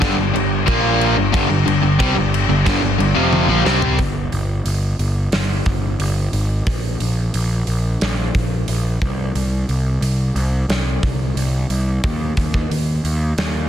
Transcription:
Already playing: G3 D4 G4
0.00 G1 G2 D3, kick, snare, crash
0.17 G1 G2 D3
0.34 G1 G2 D3, crash
0.66 A#1 A#2 F3 A#3, kick, crash
1.01 crash
1.17 G1 G2 D3
1.32 G1 G2 D3, kick, crash
1.49 G1 G2 D3
1.66 G1 G2 D3, crash
1.83 G1 G2 D3
1.99 C2 C3 G3, kick, crash
2.16 G1 G2 D3
2.34 crash
2.49 G1 G2 D3
2.66 G1 G2 D3, kick, snare, crash
2.82 G1 G2 D3
2.98 G1 G2 D3, crash
3.15 F1 F2 C3 F3
3.33 high tom
3.48 A#1 A#2 F3
3.65 C2 C3 G3 C4, snare
3.82 floor tom
3.99 G1, kick, open hi-hat
4.32 G1, open hi-hat
4.65 G1, open hi-hat
4.99 G1, open hi-hat
5.32 G1, snare, open hi-hat
5.66 G1, kick, open hi-hat
5.99 G1, open hi-hat
6.33 G#1, open hi-hat
6.67 A#1, kick, open hi-hat
7.00 A#1, open hi-hat
7.34 A#1, open hi-hat
7.67 A#1, open hi-hat
8.01 A#1, snare, open hi-hat
8.35 A#1, kick, open hi-hat
8.68 A#1, open hi-hat
9.01 C2, kick, open hi-hat
9.35 C2, open hi-hat
9.68 C2, open hi-hat
10.01 C2, open hi-hat
10.35 C2, open hi-hat
10.69 C2, snare, open hi-hat
11.03 C2, kick, open hi-hat
11.35 C2, open hi-hat
11.70 C2, open hi-hat
12.04 D#2, kick, open hi-hat
12.37 D#2, kick, open hi-hat
12.54 kick
12.70 D#2, open hi-hat
13.04 D#2, open hi-hat
13.38 snare, open hi-hat

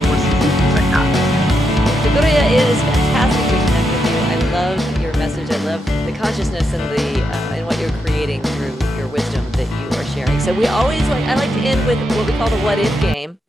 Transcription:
Already playing: A5
0.03 F#1 F#2 C#3 F#3 A3 C#4 F#4 A4 C#5, kick, open hi-hat
0.22 F#1 F#2 C#3 F#3 A3 C#4 F#4
0.31 kick
0.40 F#1 F#2 C#3 F#3 A3 C#4 F#4, snare, open hi-hat
0.59 F#1 F#2 C#3 F#3 A3 C#4 F#4, kick
0.69 snare
0.76 F#1 F#2 C#3 F#3 A3 C#4 F#4, kick, open hi-hat
0.95 B1 F#2 C#3 F#3 A3 C#4 F#4, kick
1.13 F#1 F#2 C#3 F#3 A3 C#4 F#4, snare, open hi-hat
1.22 snare
1.30 G#1 F#2 C#3 F#3 A3 C#4 F#4
1.49 A1 A2 D3 E3 A3 D4 E4 A4 D5 A5, kick, open hi-hat
1.67 A2 D3 E3 A3 D4 E4
1.77 kick
1.85 A1 A2 D3 E3 A3 D4 E4, snare, open hi-hat
2.03 A1 A2 D3 E3 A3 D4 E4, kick
2.22 A1 A2 D3 E3 A3 D4 E4, kick, open hi-hat
2.40 A1 A2 D3 E3 A3 D4 E4, kick
2.57 A1 A2 D3 E3 A3 D4 E4, snare, open hi-hat
2.76 C#2 A2 D3 E3 A3 D4 E4
2.94 D2 D3 F#3 A3 D4 F#4 D5, kick, open hi-hat
3.13 D2 D3 F#3 A3 D4 F#4
3.22 kick
3.31 D2 D3 F#3 A3 D4 F#4, snare, open hi-hat
3.49 G#1 D3 F#3 A3 D4 F#4, kick
3.59 snare
3.67 A1 A2 E3 A3 B3 E4 A4 B4 A5, kick, open hi-hat
3.86 D2 A2 E3 A3 B3 E4 A4
4.04 A1 A2 E3 A3 B3 E4 A4, snare, open hi-hat
4.22 A1 A2 E3 A3 B3 E4 A4
4.41 D2 D3 A3 D4, kick, crash
4.59 D2 D3 A3
4.76 D2 D3 A3, snare, open hi-hat
4.96 D3 A3, kick
5.14 D2 D3 A3 D4, kick, open hi-hat
5.32 D2 D3 A3
5.50 G2 D3 A3, snare, open hi-hat
5.59 snare
5.70 D3 A3
5.87 D2 D3 A3 D4, kick, open hi-hat
6.07 D3 A3
6.23 D2 D3 A3, snare, open hi-hat
6.42 D3 A3, kick
6.59 D2 D3 A3, kick, open hi-hat
6.79 D3 A3 D4
6.97 D2 D3 A3, snare, open hi-hat
7.15 A1 A2 E3 A3, kick
7.33 A1 A2 E3 A3, open hi-hat
7.51 A1 A2 E3
7.70 A1 A2 E3, snare, open hi-hat
7.89 A2 E3, kick
8.07 A1 A2 E3 A3, kick, open hi-hat
8.25 A1 A2 E3
8.44 D2 A2 E3, snare, open hi-hat
8.62 A2 E3
8.81 A1 A2 E3 A3, kick, open hi-hat
8.99 A2 E3
9.17 A1 A2 E3, snare, open hi-hat
9.35 A2 E3, kick
9.54 A1 A2 E3, kick, open hi-hat
9.71 A2 E3 A3
9.90 A1 A2 E3, snare, open hi-hat
10.01 snare
10.07 C#2 A2 E3
10.26 D2 D3 A3 D4 F#4 A4 D5 A5, kick, open hi-hat
10.44 D2 D3 A3
10.62 D2 D3 A3 F#4, snare, open hi-hat
10.80 D3 A3 D4, kick
10.99 D2 D3 A3 D4 F#4, kick, open hi-hat
11.18 D2 D3 A3 D4
11.35 G2 D3 A3, snare, open hi-hat
11.55 D3 A3
11.72 D2 D3 A3 D4, kick, open hi-hat
11.92 D3 A3
12.09 D2 D3 A3 F#4, snare, open hi-hat
12.27 D3 A3 D4, kick
12.46 D2 D3 A3 F#4, kick, open hi-hat
12.65 D3 A3 D4
12.82 B1 D3 A3, snare, open hi-hat
13.01 A1 A2 E3 A3 E4 A4 C#5, kick

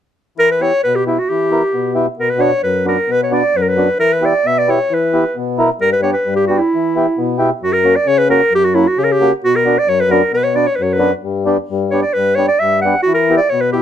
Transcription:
0.38 E3 A#4
0.52 B4
0.60 B3 E4 G4 C#5
0.84 B2 B4
0.96 G4
1.07 B3 E4 G4
1.19 F#4
1.29 E3 G4
1.51 B3 E4 A#4
1.73 B2
1.95 B3 E4 G4
2.19 B2 A#4
2.30 B4
2.38 B3 D4 F#4 C#5
2.63 F#2 B4
2.85 B3 D4 F#4 A#4
3.08 B2 B4
3.23 C#5
3.31 B3 D4 F#4 D5
3.55 F#2 B4
3.62 A#4
3.69 B4
3.76 B3 D4 F#4
3.99 E3 A#4
4.13 B4
4.21 B3 E4 G4
4.25 D5
4.45 B2 E5
4.59 D5
4.67 B3 E4 G4 C#5
4.90 E3
4.94 B4
5.13 B3 E4 G4
5.36 B2
5.58 B3 E4 A#4
5.80 G2 A#4
5.92 B4
6.02 B3 D4 G4 C#5
6.13 B4
6.26 G2
6.36 G4
6.47 B3 D4 F#4 G4
6.58 E4
6.74 E3
6.96 B3 E4 G4
7.18 B2
7.38 B3 E4 G4
7.62 F#2 F#4
7.73 A#4
7.84 A#3 C#4 F#4
7.96 D5
8.06 C#3 C#5
8.19 B4
8.29 A#3 C#4 F#4 A#4
8.51 F#2
8.55 G4
8.65 F#4
8.75 A#3 C#4 E4 F#4
8.88 F#4
8.97 C#3 G4
9.04 A#4
9.12 G4
9.21 A#3 C#4 F#4
9.44 B2 F#4
9.56 A#4
9.65 B3 D4 F#4
9.78 D5
9.88 F#2 C#5
10.01 B4
10.10 B3 D4 F#4 A#4
10.32 B2 B4
10.44 C#5
10.54 B3 D4 F#4 D5
10.66 C#5
10.76 F#2 B4
10.83 C#5
10.93 B4
10.99 B3 D4 F#4
11.23 G2
11.46 B3 D4 G4
11.70 G2
11.91 B3 D4 G4 C#5
12.03 D5
12.14 G2 B4
12.36 B3 D4 G4 C#5
12.48 D5
12.59 G2 E5
12.82 B3 D4 F#5
12.86 G4
13.03 E3 F#4
13.14 A#4
13.29 B3 E4 G4
13.37 D5
13.49 B2 C#5
13.61 B4
13.73 B3 E4 G4

